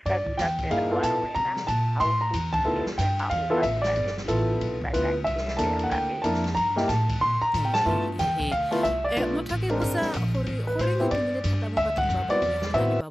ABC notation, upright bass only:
X:1
M:4/4
L:1/8
Q:"Swing" 1/4=184
K:C
V:1 name="Upright bass" clef=bass
G,, z E,,2 G,,2 B,, z | C,2 _B,,2 A,,2 E,,2 | D,, z G,,2 E,,2 A,,,2 | G,,,2 A,,,2 B,,,2 D,,2 |
C,,2 E,,2 D,,2 F,,2 | G,,2 A,,2 _B,, z A,,2 | G,,2 E,,2 D,,2 C,,2 | B,,,2 A,,,2 _A,,, z _B,,,2 |
A,,,2 A,,2 G,,2 G,,2 | D,,2 ^F,, z E,,2 A,,2 |]